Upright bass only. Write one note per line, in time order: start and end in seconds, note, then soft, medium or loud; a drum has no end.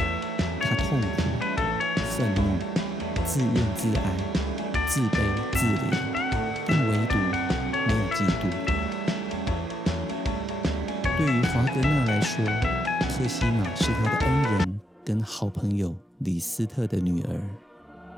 0.00 0.18 E2 loud
0.23 muted upright bass stroke medium
0.40 0.58 E2 medium
0.62 muted upright bass stroke medium
0.79 0.97 C#2 loud
1.02 1.15 D2 loud
1.18 1.37 E2 medium
1.42 muted upright bass stroke medium
1.58 1.76 A1 medium
1.81 muted upright bass stroke medium
1.98 2.16 A1 medium
2.22 muted upright bass stroke medium
2.37 2.55 D2 loud
2.61 muted upright bass stroke medium
2.78 2.96 C#2 medium
3.01 3.13 E2 medium
3.16 3.35 E2 loud
3.40 muted upright bass stroke medium
3.57 3.75 E2 medium
3.80 muted upright bass stroke medium
3.95 4.14 C#2 loud
4.18 4.31 D2 loud
4.35 4.53 C#2 medium
4.58 muted upright bass stroke medium
4.74 4.93 D2 medium
4.98 muted upright bass stroke medium
5.15 5.33 D2 medium
5.37 muted upright bass stroke medium
5.53 5.72 F#2 loud
5.76 muted upright bass stroke medium
5.92 6.11 F#2 medium
6.16 6.29 A2 medium
6.32 6.51 A2 medium
6.55 muted upright bass stroke medium
6.71 6.90 A2 medium
6.94 muted upright bass stroke medium
7.10 7.29 F#2 loud
7.34 7.47 F#2 medium
7.50 7.69 B1 medium
7.73 muted upright bass stroke medium
7.89 8.08 A1 loud
8.13 muted upright bass stroke medium
8.29 8.47 A1 medium
8.52 muted upright bass stroke medium
8.68 8.87 D2 loud
8.92 muted upright bass stroke medium
9.08 9.26 C#2 medium
9.32 9.45 E2 medium
9.47 9.66 E2 medium
9.70 muted upright bass stroke medium
9.87 10.05 E2 loud
10.10 muted upright bass stroke medium
10.26 10.44 C#2 medium
10.49 10.62 D2 loud
10.65 10.84 D2 medium
10.88 muted upright bass stroke medium
11.04 11.23 E1 loud
11.26 muted upright bass stroke medium
11.44 11.62 E1 medium
11.66 muted upright bass stroke medium
11.83 12.02 A1 medium
12.07 muted upright bass stroke medium
12.22 12.41 G#1 medium
12.45 12.59 B1 medium
12.62 12.81 B1 loud
12.85 muted upright bass stroke medium
13.02 13.20 B1 medium
13.25 muted upright bass stroke medium
13.41 13.60 G#1 loud
13.65 13.78 A1 medium
13.81 14.00 C#2 medium
14.04 muted upright bass stroke medium
14.21 14.39 D2 medium
14.44 muted upright bass stroke medium
14.60 14.64 D2 medium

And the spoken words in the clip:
他痛苦、愤怒、自怨自哀、自卑自怜，但唯独没有嫉妒。对于华格纳来说，科西玛是他的恩人跟好朋友李斯特的女儿。